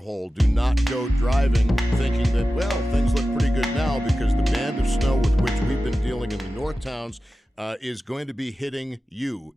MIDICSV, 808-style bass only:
0, 0, Header, 1, 2, 480
1, 0, Start_track
1, 0, Key_signature, -5, "minor"
1, 0, Tempo, 461538
1, 412, Time_signature, 4, 2, 24, 8
1, 9856, End_track
2, 0, Start_track
2, 0, Title_t, "808-style bass"
2, 0, Program_c, 0, 38
2, 418, Note_on_c, 0, 34, 98
2, 883, Note_off_c, 0, 34, 0
2, 1137, Note_on_c, 0, 29, 98
2, 1360, Note_off_c, 0, 29, 0
2, 1374, Note_on_c, 0, 32, 95
2, 1617, Note_on_c, 0, 34, 95
2, 1633, Note_off_c, 0, 32, 0
2, 3043, Note_off_c, 0, 34, 0
2, 3048, Note_on_c, 0, 29, 97
2, 3275, Note_off_c, 0, 29, 0
2, 4256, Note_on_c, 0, 32, 99
2, 4722, Note_off_c, 0, 32, 0
2, 4979, Note_on_c, 0, 27, 96
2, 5201, Note_off_c, 0, 27, 0
2, 5220, Note_on_c, 0, 30, 95
2, 5455, Note_on_c, 0, 32, 98
2, 5470, Note_off_c, 0, 30, 0
2, 6882, Note_off_c, 0, 32, 0
2, 6897, Note_on_c, 0, 27, 99
2, 7120, Note_off_c, 0, 27, 0
2, 9856, End_track
0, 0, End_of_file